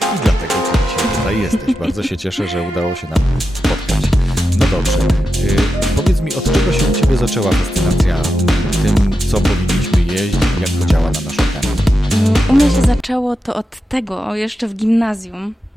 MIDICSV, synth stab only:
0, 0, Header, 1, 2, 480
1, 0, Start_track
1, 0, Key_signature, -4, "minor"
1, 0, Tempo, 483871
1, 1216, Time_signature, 4, 2, 24, 8
1, 12899, End_track
2, 0, Start_track
2, 0, Title_t, "Synth stab"
2, 0, Program_c, 0, 62
2, 16, Note_on_c, 0, 60, 100
2, 16, Note_on_c, 0, 65, 88
2, 16, Note_on_c, 0, 68, 85
2, 16, Note_on_c, 0, 72, 106
2, 124, Note_off_c, 0, 60, 0
2, 124, Note_off_c, 0, 65, 0
2, 124, Note_off_c, 0, 68, 0
2, 124, Note_off_c, 0, 72, 0
2, 496, Note_on_c, 0, 60, 85
2, 496, Note_on_c, 0, 65, 81
2, 496, Note_on_c, 0, 68, 83
2, 496, Note_on_c, 0, 72, 98
2, 1216, Note_off_c, 0, 60, 0
2, 1216, Note_off_c, 0, 65, 0
2, 1216, Note_off_c, 0, 68, 0
2, 1216, Note_off_c, 0, 72, 0
2, 12899, End_track
0, 0, End_of_file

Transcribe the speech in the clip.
I dlatego ty dzisiaj tutaj jesteś. Bardzo się cieszę, że udało się nam spotkać. No dobrze. Powiedz mi, od czego się u Ciebie zaczęła fascynacja mm, tym, co powinniśmy jeść i jak to działa na nasz organizm? Mm, u mnie się zaczęło to od tego, jeszcze w gimnazjum,